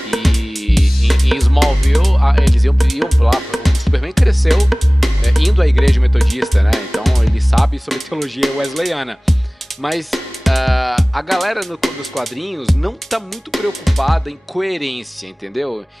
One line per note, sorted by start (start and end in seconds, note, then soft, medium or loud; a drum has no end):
0.13 cross-stick medium
0.13 closed hi-hat medium
0.25 kick loud
0.25 snare soft
0.25 closed hi-hat medium
0.34 closed hi-hat medium
0.56 open hi-hat loud
0.67 0.76 A#1 medium
0.77 1.30 C2 medium
0.77 kick loud
0.77 closed hi-hat medium
0.77 crash medium
1.10 cross-stick medium
1.10 snare soft
1.10 closed hi-hat medium
1.20 closed hi-hat medium
1.31 cross-stick medium
1.41 1.64 C#2 medium
1.41 closed hi-hat medium
1.62 1.82 G1 medium
1.62 snare loud
1.62 closed hi-hat medium
1.83 2.89 C2 medium
1.83 closed hi-hat medium
1.95 cross-stick medium
1.95 closed hi-hat medium
2.05 closed hi-hat medium
2.38 cross-stick medium
2.47 kick loud
2.47 closed hi-hat medium
2.80 cross-stick soft
2.80 closed hi-hat medium
2.90 closed hi-hat medium
3.02 cross-stick medium
3.11 3.31 C#2 medium
3.11 closed hi-hat medium
3.33 snare loud
3.33 closed hi-hat medium
3.54 cross-stick medium
3.54 closed hi-hat medium
3.65 kick loud
3.65 snare soft
3.65 closed hi-hat medium
3.75 closed hi-hat medium
3.87 kick medium
4.17 4.70 C2 loud
4.17 kick loud
4.17 closed hi-hat medium
4.51 cross-stick soft
4.51 snare soft
4.51 closed hi-hat medium
4.60 closed hi-hat medium
4.72 cross-stick medium
4.81 5.04 C#2 medium
4.81 closed hi-hat medium
5.03 5.22 G1 medium
5.03 snare loud
5.03 closed hi-hat medium
5.24 6.29 C2 medium
5.24 closed hi-hat medium
5.36 cross-stick soft
5.36 closed hi-hat medium
5.45 closed hi-hat medium
5.78 cross-stick medium
5.88 kick loud
5.88 closed hi-hat medium
6.21 cross-stick soft
6.21 closed hi-hat soft
6.30 closed hi-hat medium
6.42 cross-stick medium
6.52 6.71 C#2 medium
6.52 closed hi-hat soft
6.73 snare loud
6.73 closed hi-hat medium
6.94 cross-stick medium
6.94 closed hi-hat medium
7.06 kick loud
7.06 snare soft
7.06 closed hi-hat medium
7.15 7.35 C2 loud
7.15 closed hi-hat medium
7.27 kick medium
7.37 7.56 C2 medium
7.58 kick loud
7.58 closed hi-hat medium
7.91 snare soft
7.91 closed hi-hat soft
8.01 closed hi-hat medium
8.22 closed hi-hat soft
8.43 snare loud
8.43 closed hi-hat medium
8.64 closed hi-hat soft
8.76 closed hi-hat soft
8.86 closed hi-hat medium
9.28 kick loud
9.28 closed hi-hat medium
9.61 closed hi-hat soft
9.70 closed hi-hat medium
9.92 closed hi-hat soft
10.13 snare loud
10.13 closed hi-hat medium
10.34 closed hi-hat soft
10.46 kick loud
10.46 snare soft
10.46 closed hi-hat soft
10.56 closed hi-hat medium
10.67 kick medium
10.98 kick loud
10.98 closed hi-hat medium
11.31 snare soft
11.31 closed hi-hat soft
11.41 closed hi-hat medium
11.62 closed hi-hat soft
11.83 snare loud
11.83 closed hi-hat medium
12.05 closed hi-hat soft
12.17 closed hi-hat soft
12.26 closed hi-hat medium
12.69 kick loud
12.69 closed hi-hat medium
13.02 closed hi-hat soft
13.11 closed hi-hat medium
13.32 closed hi-hat soft
13.54 snare loud
13.54 closed hi-hat medium
13.75 closed hi-hat medium
13.87 kick medium
13.87 snare soft
13.87 closed hi-hat soft
13.96 closed hi-hat medium
14.08 kick medium